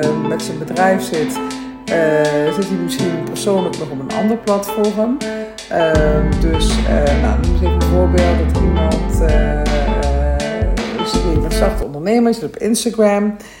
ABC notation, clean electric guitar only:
X:1
M:4/4
L:1/16
Q:"Swing 16ths" 1/4=81
K:Am
V:1 name="Clean electric guitar"
z A z2 A, z2 A z2 A, z2 A z2 | A, z2 A z2 A, z2 A z2 A, z2 A | A, z2 A z2 A, z2 A z2 A, z2 A | z2 A, z2 A z2 A, z2 A z2 A, z |]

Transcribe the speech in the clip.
met zijn bedrijf zit, zit hij misschien persoonlijk nog op een ander platform. Uh, dus, uh, nou, noem eens even een voorbeeld dat iemand uh, is, je bent start ondernemer, zit op Instagram,